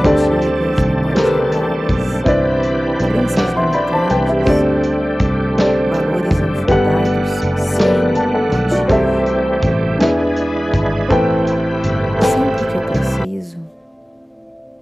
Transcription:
<<
  \new Staff \with { instrumentName = "Upright piano" } { \time 6/8 \key d \mixolydian \tempo 4. = 54 << { b''16 r2 r8. | r4. <fis'' d'''>16 <e'' c'''>16 <d'' b''>16 <c'' a''>16 <b' g''>16 <g' e''>16~ | <g' e''>16 r2 r8. | r2 a''16 <a' fis''>8 <fis' d''>16~ |
<fis' d''>16 r2 r8. | r2. | } \\ { <c' g' a' d''>4 r8 <c' g' a' bes' b'>4 r8 | <c' e' b' d''>4 r2 | <c' g' a' d''>4 r8 <c' g' a' d''>4 r8 | <b g' a' fis''>4 r8 <bes b g' a' d''>4 r8 |
<c' g' a' e''>4 r8 <d' gis' b' e''>4 r8 | <c' a' b' g''>4 r8 <c' a' b' g''>4 r8 | } >> }
  \new Staff \with { instrumentName = "Upright piano" } { \clef bass \time 6/8 \key d \mixolydian d4. r4. | d4. r4. | d4. r4. | g4. r4. |
c4. e4. | a,4. r4. | }
  \new Staff \with { instrumentName = "Tonewheel organ" } { \time 6/8 \key d \mixolydian << { a'2. | g'2.~ | g'2. | <b fis''>2. |
<c' g'>4. <d' gis'>4. | <c' g'>2. | } \\ { <c' d'>2.~ | <c' d'>2. | a2.~ | a2.~ |
a4. b'4.~ | b'2. | } >> }
  \new Staff \with { instrumentName = "Tonewheel organ" } { \clef bass \time 6/8 \key d \mixolydian << { a2. | b'2. | g2. | g2.~ |
g4. gis4. | a2. | } \\ { g2. | e2. | d2.~ | d2. |
e2.~ | e2. | } >> }
  \new Staff \with { instrumentName = "Fingered electric bass" } { \clef bass \time 6/8 \key d \mixolydian d,4 c,4. b,,8 | c,4 b,,4. c,8 | d,4 c,4. fis,,8 | g,,4 fis,,4. b,,8 |
c,4 a,,8 e,4 gis,,8 | a,,4 g,,4. c,8 | }
  \new DrumStaff \with { instrumentName = "Drums" } \drummode { \time 6/8 <hh bd>8 hh8 <hh bd>8 <hh sn>8 hh8 <hh bd>8 | <hh bd>8 hh8 hh8 <hh sn>8 hh8 hh8 | <hh bd>8 hh8 <hh bd>8 <hh sn>8 hh8 <hh bd>8 | <hh bd>8 hh8 hh8 <hh sn>8 hh8 hh8 |
<hh bd>8 hh8 <hh bd>8 <hh sn>8 hh8 <hh bd>8 | <hh bd>8 hh8 hh8 <hh sn>8 hh8 hh8 | }
>>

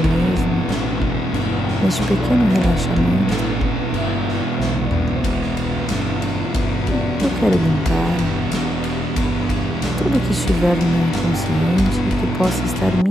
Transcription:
<<
  \new Staff \with { instrumentName = "Tonewheel organ" } { \time 4/4 \key e \minor \tempo 4 = 92 <e b fis'>1~ | <e b fis'>1 | <e b fis'>1~ | <e b fis'>1~ |
<e b fis'>1 | }
  \new Staff \with { instrumentName = "Distorted electric guitar" } { \clef bass \time 4/4 \key e \minor <e, b, e>2.~ <e, b, e>8 <e, b, e>8 | <e, b, e>2.~ <e, b, e>8 <e, b, e>8 | <e, b, e>2 <e, b, e>2 | <e, b, e>2 <e, b, e>2 |
<e, b, e>2 <e, b, e>2 | }
  \new Staff \with { instrumentName = "Distorted electric guitar" } { \clef bass \time 4/4 \key e \minor <e, b, e>1 | <e, b, e>1 | <e, b, e>1 | <e, b, e>1 |
<e, b, e>1 | }
  \new Staff \with { instrumentName = "Fingered electric bass" } { \clef bass \time 4/4 \key e \minor e,,8 g,,8 a,,4 g,,4 b,,4 | e,,8 g,,8 a,,4 g,,4 b,,4 | e,,4 g,,4 g,,4 b,,8 g,,8 | d,8 g,,8 e,,4 g,,4 b,,4 |
e,,4 g,,4 g,,4 b,,8 g,,8 | }
  \new DrumStaff \with { instrumentName = "Drums" } \drummode { \time 4/4 <cymc bd>8 bd8 <cymc sn>8 bd8 cymc8 sn8 <cymc sn>8. sn16 | <cymc bd>8 bd8 <cymc sn>8 bd8 cymc8 sn8 sn16 tommh16 toml16 tomfh16 | <bd cymr>16 sn16 cymr8 <cymr sn>8 cymr8 <bd cymr>8 <bd cymr>8 <cymr sn>8 cymr8 | <bd cymr>16 sn16 cymr8 <cymr sn>8 cymr8 <bd cymr>8 <bd cymr>8 <cymr sn>8 cymr8 |
<bd cymr>8 cymr8 <cymr sn>8 cymr8 <bd cymr>8 <bd cymr>8 <cymr sn>8 cymr8 | }
>>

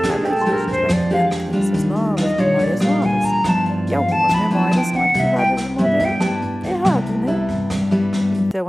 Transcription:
<<
  \new Staff \with { instrumentName = "Grand piano" } { \time 4/4 \key c \major \tempo 4 = 141 r8 g''16 c'''2. r16 | r1 | r1 | r2 r8 a''4.~ |
a''4 e''2. | }
  \new Staff \with { instrumentName = "Flute" } { \time 4/4 \key c \major aes'8 a'8 bes'8 c''8 d''8 f''8 r4 | r4 ees''8 des''8 d''8 f''8 aes''8 bes''8 | a''8 d''8 f''8 a''8 b''8 a''8 g''8 fis''8 | e''8 g''8 r8 e''8 g''8 r4. |
r1 | }
  \new Staff \with { instrumentName = "Nylon-string guitar" } { \time 4/4 \key c \major << { <aes d' g'>8 r8 <aes d' g'>4 r8 <aes d' g'>4 <g d' f'>8~ | <g d' f'>4 <g d' f'>8 <g d' f'>4 <g d' f'>4. | <f b e'>2 <f b e'>8 <f b e'>8 <f b e'>8 r8 | <g b e'>4. <g b e'>4 <g b e'>4. |
<g b e'>4 <g b e'>4 r8 <g b e'>4. | } \\ { bes,2 f2 | ees2 bes,2 | g,2 d2 | c2 g,2 |
c2 g,2 | } >> }
  \new Staff \with { instrumentName = "Upright bass" } { \clef bass \time 4/4 \key c \major bes,,4. f,8 f,4 f,4 | ees,4. bes,,8 bes,,4 d,4 | g,4. d,8 d,4 d,4 | c,4. g,8 g,4 g,4 |
c,4. g,8 g,4 g,4 | }
  \new DrumStaff \with { instrumentName = "Drums" } \drummode { \time 4/4 <hh bd ss>8 hh8 hh8 <hh bd>8 <hh bd ss>8 hh8 <hh ss>8 hh8 | <hh bd>8 hh8 <hh ss>8 hh8 <hh bd>8 <hh ss>8 hh8 <hh bd>8 | <hh bd ss>8 hh8 hh8 hh8 <hh bd ss>8 hh8 <hh ss>8 <hh bd>8 | <hh bd>8 hh8 <hh ss>8 hh8 <hh bd>8 <hh ss>8 hh8 <hh bd>8 |
<hh bd ss>8 hh8 hh8 <hh bd>8 <hh bd ss>8 hh8 <hh ss>8 hh8 | }
>>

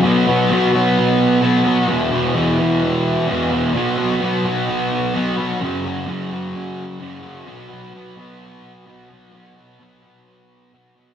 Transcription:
\new Staff \with { instrumentName = "Distorted electric guitar" } { \clef bass \time 4/4 \key fis \mixolydian \tempo 4 = 129 <b, fis b>8 <fis b>8 <b, fis b>8 <fis b>4. <b, fis b>8 <fis b>8 | <e, b, e>8 <b, e>8 <e, b, e>8 <b, e>4. <e, b, e>8 <b, e>8 | <b, fis b>8 <fis b>8 <b, fis b>8 <fis b>4. <b, fis b>8 <fis b>8 | <fis, cis fis>8 <cis fis>8 <fis, cis fis>8 <cis fis>4. <fis, cis fis>8 <cis fis>8 |
<b, fis b>8 <fis b>8 <b, fis b>8 <fis b>4. <b, fis b>8 <fis b>8 | <b, fis b>8 <fis b>8 <b, fis b>8 <fis b>4. <b, fis b>8 <fis b>8 | }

